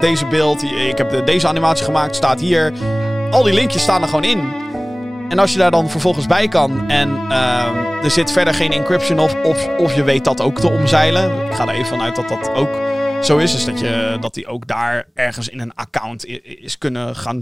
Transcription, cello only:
0.00 0.40 E4 soft
0.38 0.88 D4 soft
0.86 2.30 C#4 soft
2.31 2.82 B3 soft
2.80 3.78 C#4 soft
3.76 4.74 D4 soft
4.75 5.74 B3 soft
5.73 6.73 A3 soft
6.74 8.23 E4 medium
8.22 8.71 D4 soft
8.70 10.09 C#4 medium
10.09 10.58 B3 soft
10.57 11.53 C#4 medium
11.51 12.43 E4 soft
12.41 13.36 C#4 medium
13.34 14.25 B3 medium

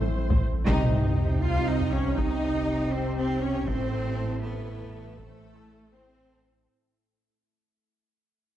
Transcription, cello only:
0.67 1.44 D#4 loud
1.42 1.69 F4 loud
1.68 1.94 D#4 loud
1.92 2.17 C#4 loud
2.17 2.94 D#4 loud
2.93 3.17 C4 loud
3.17 3.44 C4 loud
3.42 3.68 C#4 loud
3.67 4.41 C4 loud
4.42 5.19 B3 loud
5.18 5.95 A3 loud
5.93 6.68 C4 loud

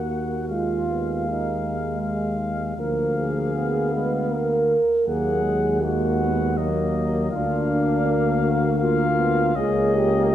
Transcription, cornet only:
0.00 0.46 F#5 soft
0.48 1.98 F5 soft
2.02 2.76 F5 soft
2.77 4.75 F5 soft
5.07 5.78 F#5 soft
5.81 6.59 F#5 soft
6.57 7.31 D#5 medium
7.32 8.75 F5 medium
8.79 9.57 F5 medium
9.56 10.34 D#5 medium

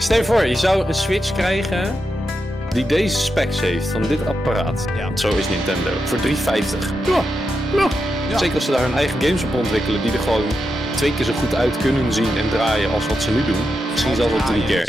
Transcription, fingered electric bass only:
0.11 2.68 C1 medium
2.71 5.28 G1 medium
5.32 5.63 C1 medium
5.75 6.06 C1 medium
6.17 6.49 C1 medium
6.62 6.93 C1 medium
7.04 7.36 C1 medium
7.48 7.79 C1 medium
7.91 8.54 C1 medium
8.77 9.09 C1 medium
9.22 9.53 C1 medium
9.65 9.96 C1 medium
10.08 10.39 C1 medium
10.51 10.82 D1 medium
10.94 11.25 D1 medium
11.37 11.69 D1 medium
11.81 12.12 D1 medium
12.24 12.55 D1 medium
12.68 12.99 D1 medium
13.11 13.73 D1 medium
13.98 14.29 D1 medium
14.40 14.71 D1 medium

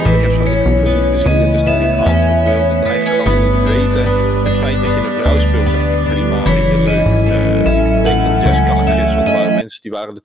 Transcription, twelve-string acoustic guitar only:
0.00 0.49 B3 soft
0.00 0.14 D#4 soft
0.00 0.13 G#4 medium
0.05 3.25 E3 medium
0.46 1.25 C#4 medium
0.86 1.66 B3 medium
1.26 2.05 C#4 medium
1.66 2.45 B3 medium
2.06 2.85 C#4 medium
2.46 2.85 B3 medium
2.85 3.06 B3 medium
3.06 3.34 C#4 soft
3.26 4.05 B3 medium
3.66 4.44 D4 medium
4.06 4.84 B3 medium
4.46 5.24 D4 medium
4.85 5.65 B3 medium
5.25 6.05 D4 medium
5.66 6.54 B3 medium
6.06 6.54 D4 medium
6.46 9.61 E3 medium
6.86 7.65 C#4 medium
7.26 8.05 A3 medium
7.66 8.45 C#4 medium
8.06 8.85 A3 medium
8.46 9.25 C#4 medium
8.87 9.61 A3 medium
9.26 9.61 C#4 medium

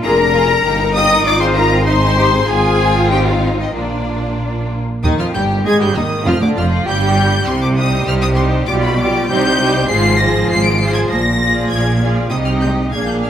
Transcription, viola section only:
0.04 0.91 A#4 loud
0.95 1.25 D#5 loud
1.26 1.32 D5 loud
1.41 1.56 C5 loud
1.56 1.87 A#4 loud
1.86 2.47 C5 loud
2.48 3.09 G#4 loud
3.11 3.26 G4 medium
3.27 3.59 F4 medium
3.58 3.75 D#4 medium
3.75 4.70 D4 medium
5.04 5.18 D#3 loud
5.18 5.25 F3 medium
5.34 5.42 G3 medium
5.65 5.80 G#3 loud
5.80 5.96 G3 medium
5.95 6.26 D#3 medium
6.25 6.41 F3 loud
6.40 6.56 D3 medium
6.56 6.86 F3 medium
6.86 7.47 G3 loud
7.76 8.36 G3 medium
7.76 8.36 D#4 medium
8.37 8.66 G3 medium
8.37 8.67 D#4 medium
8.67 8.98 G3 medium
8.67 8.98 F4 medium
8.99 9.29 G3 medium
8.99 9.29 F4 medium
9.30 9.59 G3 medium
9.30 9.59 D#4 medium
9.60 9.89 G3 medium
9.60 9.90 D#4 medium
9.91 10.19 F3 medium
9.91 10.19 F4 medium
10.20 10.79 F3 medium
10.20 10.79 F4 medium
10.81 11.10 F3 medium
10.81 11.10 F4 medium
11.41 12.00 F3 medium
11.41 12.00 F4 medium
12.01 12.31 F3 medium
12.01 12.31 F4 medium
12.32 12.40 G3 medium
12.32 12.90 D#4 medium
12.63 12.71 G#3 medium
12.94 13.29 A#3 medium
12.94 13.29 D4 medium

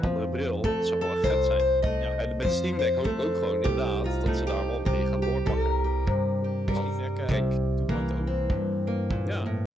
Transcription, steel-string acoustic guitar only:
0.00 2.42 F3 medium
0.00 0.64 C4 medium
0.64 1.84 A3 medium
0.64 1.00 A4 medium
1.01 1.85 A4 medium
1.24 2.42 C3 medium
1.24 1.58 C5 medium
1.59 1.82 C5 medium
1.82 2.42 A3 medium
1.82 2.42 D#5 loud
2.42 4.84 F3 medium
2.42 2.77 C5 loud
2.79 3.64 C5 medium
3.04 4.26 A3 medium
3.04 3.63 A4 loud
3.64 4.84 C3 medium
3.64 4.05 G4 medium
4.04 4.26 D#4 soft
4.04 4.46 F4 medium
4.27 4.84 A3 medium
4.27 4.84 D#4 soft
4.47 4.85 G4 medium
4.85 6.06 C3 medium
4.85 5.21 G4 medium
5.22 5.83 G4 medium
5.46 6.68 G3 medium
5.46 5.60 A4 medium
5.60 6.68 A#4 medium
5.84 6.44 G4 medium
6.07 7.25 C3 medium
6.44 8.27 G4 soft
6.68 7.89 G3 medium
6.68 7.26 A#4 soft
7.29 7.89 C3 medium
7.89 9.66 E3 medium
7.89 8.86 A#3 medium
8.27 9.66 C4 medium
8.49 9.66 G2 medium
8.87 9.66 A#3 medium
9.10 9.45 A#2 medium
9.46 9.66 A2 medium

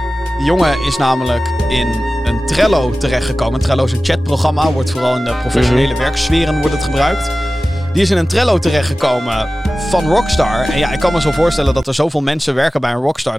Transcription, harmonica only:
0.00 0.59 A#5 medium
0.63 0.97 C#6 medium
0.95 2.92 A#5 loud
4.97 5.29 F5 medium
5.32 5.40 C5 medium
5.32 5.41 D#5 medium
5.32 5.63 G5 medium
5.66 5.74 F5 medium
5.66 5.72 G5 medium
5.66 5.97 A#5 medium
6.00 6.08 C5 medium
6.00 6.07 D#5 medium
6.00 7.01 G5 medium
7.00 7.64 F5 loud
9.01 9.09 C5 medium
9.01 9.08 D5 medium
9.01 9.37 F5 medium
9.36 9.70 G5 medium
9.69 10.02 G#5 medium
10.01 10.97 G5 medium
11.01 11.65 F5 medium

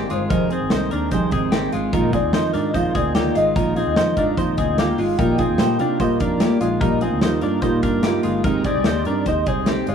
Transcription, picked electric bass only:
0.12 0.28 G1 medium
0.31 0.56 F1 loud
0.62 0.70 G#1 loud
0.72 0.89 C2 medium
0.93 1.09 D#2 medium
1.12 1.29 C2 loud
1.32 1.67 G#1 medium
1.73 1.90 G#1 medium
1.93 2.19 A#1 loud
2.24 2.32 D#2 medium
2.35 2.52 F2 loud
2.55 2.72 G#2 loud
2.75 2.92 F2 medium
2.95 3.30 D2 medium
3.36 3.53 G#1 medium
3.56 3.82 A#1 loud
3.87 3.95 D#2 loud
3.98 4.14 F2 medium
4.17 4.34 G#2 loud
4.37 4.55 F2 medium
4.58 4.93 D2 medium
4.99 5.16 G#1 medium
5.19 5.45 A#1 loud
5.50 5.58 D#2 medium
5.60 5.77 A#2 loud
5.81 5.98 C3 medium
6.00 6.18 A#2 medium
6.20 6.46 F2 medium
6.61 6.79 A#1 medium
6.82 7.08 A#1 loud
7.12 7.21 D2 loud
7.22 7.40 D#2 medium
7.43 7.60 G2 medium
7.62 7.80 A#2 medium
7.83 8.18 G2 medium
8.25 8.42 G1 medium
8.44 8.70 G#1 loud
8.75 8.84 C2 medium
8.86 9.03 D#2 loud
9.06 9.23 G2 loud
9.26 9.44 D#2 medium
9.47 9.81 C2 medium
9.88 9.94 G1 medium

